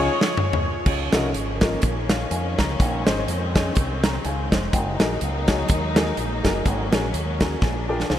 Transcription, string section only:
0.86 4.69 D#3 medium
0.86 2.77 F3 medium
0.86 2.77 A#3 medium
0.86 4.69 C#4 medium
2.81 8.19 G#3 medium
2.81 4.72 C4 medium
4.73 6.64 F#3 medium
4.73 8.19 A#3 medium
4.73 6.64 D#4 medium
6.65 7.61 F#3 medium
6.65 7.61 C#4 medium
7.61 8.19 F3 medium
7.61 8.19 D4 medium

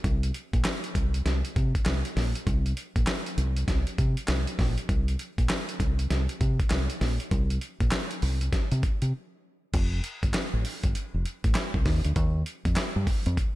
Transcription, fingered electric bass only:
0.04 0.30 C2 loud
0.53 0.63 A#1 medium
0.95 1.21 C2 medium
1.25 1.41 C2 medium
1.56 1.72 C3 loud
1.86 2.02 C2 medium
2.16 2.32 A#1 medium
2.47 2.72 C2 loud
2.96 3.06 A#1 medium
3.38 3.63 C2 medium
3.68 3.84 C2 medium
3.99 4.14 C3 loud
4.29 4.45 C2 medium
4.59 4.75 A#1 loud
4.89 5.15 C2 loud
5.38 5.48 A#1 medium
5.80 6.06 C2 medium
6.10 6.26 C2 medium
6.41 6.57 C3 loud
6.71 6.87 C2 medium
7.01 7.17 A#1 medium
7.32 7.57 C2 loud
7.81 7.90 A#1 medium
8.23 8.48 C2 medium
8.72 8.81 C3 medium
9.02 9.12 C3 medium
9.74 9.99 F1 loud
10.23 10.33 G1 medium
10.34 muted fingered electric bass stroke soft
10.54 10.63 A1 medium
10.84 10.93 G1 medium
11.14 11.24 F1 medium
11.44 11.54 A1 medium
11.74 11.84 C2 medium
11.86 12.02 D#2 loud
12.05 12.15 D2 medium
12.16 12.42 D#2 loud
12.65 12.75 F2 medium
12.77 muted fingered electric bass stroke soft
12.96 13.06 G2 loud
13.26 13.36 F2 medium

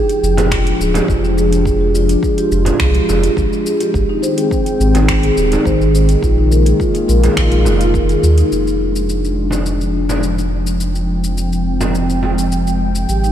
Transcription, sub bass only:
0.23 0.73 F1 medium
0.80 1.00 D1 loud
1.09 2.16 F1 medium
2.51 2.71 F1 loud
2.80 3.00 C2 loud
3.09 3.29 F1 medium
3.37 3.47 G#1 medium
3.94 4.05 G#1 loud
4.80 5.30 G#1 medium
5.37 5.57 D#1 medium
5.65 6.16 G#1 loud
6.23 6.73 A#1 medium
7.09 7.29 A#1 loud
7.37 7.67 A#1 medium
7.66 8.16 F1 medium
8.23 8.43 D#2 loud
8.51 13.06 F1 medium
13.08 13.32 G#1 medium

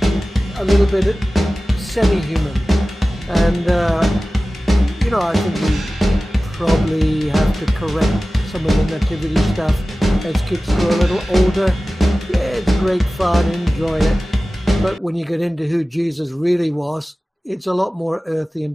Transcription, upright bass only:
0.03 0.21 A1 medium
0.23 muted upright bass stroke medium
0.35 0.54 B1 medium
0.56 0.69 B1 medium
0.70 0.88 B1 medium
1.02 1.21 D#2 medium
1.22 1.35 F#2 medium
1.36 1.54 D#2 loud
1.55 muted upright bass stroke medium
1.69 1.87 A1 medium
1.89 2.01 A1 medium
2.02 2.21 A1 loud
2.22 muted upright bass stroke medium
2.36 2.54 C#2 medium
2.56 2.68 E2 medium
2.70 2.88 C#2 medium
2.88 muted upright bass stroke medium
3.02 3.20 E1 loud
3.22 3.35 E1 medium
3.35 3.54 E1 loud
3.55 muted upright bass stroke medium
3.69 3.87 G#1 medium
3.89 4.01 B1 loud
4.02 4.21 G#1 loud
4.22 muted upright bass stroke medium
4.35 4.54 B1 loud
4.56 4.68 B1 medium
4.69 4.87 B1 medium
4.89 muted upright bass stroke medium
5.01 5.20 D#2 medium
5.21 5.34 F#2 medium
5.35 5.53 F#2 loud
5.55 muted upright bass stroke medium
5.68 5.87 E1 medium
5.87 6.00 E1 medium
6.01 6.20 E1 loud
6.21 muted upright bass stroke medium
6.34 6.53 G#1 medium
6.54 6.67 B1 medium
6.69 6.87 G#1 loud
6.89 muted upright bass stroke medium
7.02 7.20 E1 medium
7.22 7.34 E1 medium
7.36 7.54 E1 loud
7.55 muted upright bass stroke medium
7.68 7.87 G#1 loud
7.88 8.01 B1 medium
8.01 8.20 G#1 loud
8.21 muted upright bass stroke medium
8.35 8.53 E1 medium
8.55 8.67 E1 medium
8.68 8.87 E1 loud
8.88 muted upright bass stroke medium
9.02 9.20 G#1 medium
9.21 9.34 B1 loud
9.36 9.54 G#1 medium
9.56 muted upright bass stroke medium
9.69 9.87 E1 medium
9.88 10.01 E1 medium
10.02 10.20 E1 loud
10.35 10.53 G#1 medium
10.55 10.68 B1 medium
10.68 10.86 G#1 loud
10.88 muted upright bass stroke medium
11.01 11.19 A1 medium
11.22 11.34 A1 medium
11.35 11.53 A1 loud
11.55 muted upright bass stroke medium
11.67 11.86 C#2 medium
11.87 12.00 E2 loud
12.01 12.19 C#2 loud
12.21 muted upright bass stroke medium
12.34 12.52 A1 loud
12.53 12.66 A1 medium
12.67 12.85 A1 loud
12.88 muted upright bass stroke medium
13.00 13.19 C#2 medium
13.20 13.32 E2 loud
13.33 13.51 C#2 medium
13.52 muted upright bass stroke medium
13.67 13.85 E1 loud
13.86 13.98 E1 medium
13.99 14.18 E1 loud
14.20 muted upright bass stroke medium
14.34 14.52 G#1 loud
14.54 14.66 B1 medium
14.67 14.85 G#1 medium
14.87 muted upright bass stroke medium

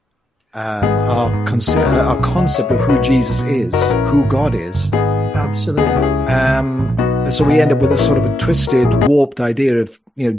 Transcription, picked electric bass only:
0.82 1.15 G#1 medium
1.25 1.32 G#1 medium
1.34 1.60 G#2 medium
1.67 1.81 D#2 medium
1.85 2.12 C#2 medium
2.19 2.33 B1 medium
2.37 2.50 C#2 medium
2.70 2.77 A1 medium
2.79 2.86 A#1 medium
2.87 3.21 B1 medium
3.30 3.37 B1 medium
3.39 3.65 B2 medium
3.73 3.86 F#1 medium
3.90 4.16 A#1 medium
4.24 4.38 G#1 medium
4.41 4.54 A#1 medium
4.75 4.82 F#1 medium
4.83 4.90 G1 medium
4.92 5.26 G#1 medium
5.35 5.42 G#1 medium
5.44 5.70 G#2 medium
5.77 5.91 D#2 medium
5.95 6.22 C#2 medium
6.28 6.42 B1 medium
6.46 6.60 C#2 medium
6.79 6.86 A1 medium
6.88 6.96 A#1 medium
6.97 7.31 B1 medium
7.39 7.46 B1 medium
7.48 7.83 B2 medium
7.81 7.95 F#1 medium
7.99 8.13 A#1 medium
8.16 8.29 G#1 medium
8.41 8.49 A#1 medium
8.50 8.63 C#2 medium
8.83 8.90 A#1 medium
8.92 8.99 A#1 medium
9.01 9.07 G#1 loud

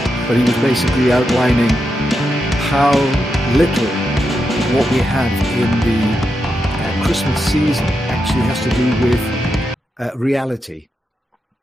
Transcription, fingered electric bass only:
0.05 0.22 A#1 loud
0.35 0.44 A#1 medium
0.56 0.73 A#2 medium
0.77 1.02 F2 medium
1.08 1.16 G1 medium
1.28 1.36 F2 loud
1.49 1.57 D2 loud
1.69 1.86 D2 loud
1.99 2.08 D2 medium
2.19 2.37 D3 medium
2.40 2.66 A1 medium
2.71 2.80 C2 medium
2.92 3.00 A1 medium
3.14 3.22 F#2 loud
3.34 3.51 G1 loud
3.65 3.73 G1 medium
3.85 4.02 G2 medium
4.06 4.31 D2 medium
4.36 4.45 E1 medium
4.56 4.75 A1 medium
4.77 4.96 G1 medium
4.99 5.16 G1 medium
5.30 5.64 G2 medium
5.62 5.70 G1 medium
5.82 5.99 G2 medium
6.12 6.29 G1 medium
6.43 6.60 G1 medium
6.64 6.81 G1 medium
6.95 7.27 G2 medium
7.26 7.35 G1 medium
7.47 7.64 G2 medium
7.78 7.95 G1 medium
8.09 8.26 A1 loud
8.30 8.47 A1 loud
8.61 8.94 A2 medium
8.92 9.00 A1 medium
9.13 9.30 A2 medium
9.43 9.60 A1 medium

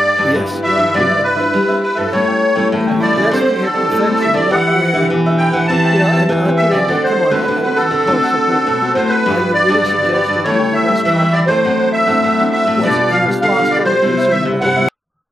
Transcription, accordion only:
0.00 0.31 D5 loud
0.64 0.95 E5 medium
0.94 1.22 D5 medium
1.24 1.79 B4 medium
1.83 1.98 B4 medium
1.96 2.12 A4 medium
2.12 2.68 C#5 medium
3.02 3.30 D5 medium
3.32 3.63 C5 medium
3.62 4.23 A4 medium
4.21 4.35 E5 loud
4.34 4.50 D5 medium
4.51 5.06 F#5 loud
5.38 5.54 G5 medium
5.52 5.67 F#5 medium
5.67 6.24 A5 medium
6.57 6.71 E5 medium
6.71 7.03 D5 medium
7.04 7.34 C5 medium
7.31 7.59 B4 medium
7.63 7.78 B4 medium
7.76 8.92 A4 medium
8.95 9.11 C5 medium
9.09 9.51 B4 medium
9.54 10.10 D5 medium
10.13 10.42 D5 medium
10.44 10.75 C#5 medium
10.74 11.02 E5 medium
11.04 11.35 E5 medium
11.33 11.40 D5 medium
11.46 11.89 C5 medium
11.92 12.49 E5 loud
12.52 12.83 E5 medium
12.83 13.14 D5 medium
13.11 13.25 F5 medium
13.41 13.73 F5 medium
13.71 13.78 D5 medium
13.85 14.32 C5 medium
14.30 14.44 E5 medium
14.61 14.89 F#5 medium

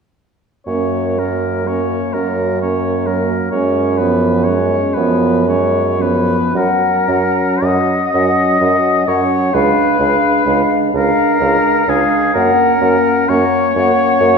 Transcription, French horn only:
0.68 1.20 A#3 soft
1.19 1.69 F#3 soft
1.68 2.17 A#3 soft
2.16 2.61 F#3 soft
2.62 3.09 A#3 soft
3.07 3.52 F#3 soft
3.53 4.02 G#3 soft
4.00 4.50 F3 soft
4.48 4.99 G#3 soft
4.98 5.47 F3 soft
5.47 6.03 G#3 soft
6.02 6.55 F3 soft
6.55 7.08 F#3 soft
7.10 7.62 F#3 soft
7.63 7.99 F#3 soft
8.14 8.61 F#3 soft
8.61 9.07 F#3 soft
9.07 9.53 F#3 soft
9.53 9.99 G#3 soft
10.00 10.45 G#3 soft
10.46 10.93 G#3 soft
10.94 11.41 G#3 soft
11.42 11.88 G#3 soft
11.88 12.34 G#3 soft
12.34 12.80 A#3 soft
12.80 13.28 A#3 soft
13.30 13.76 A#3 soft
13.77 14.21 A#3 soft
14.23 14.38 A#3 soft

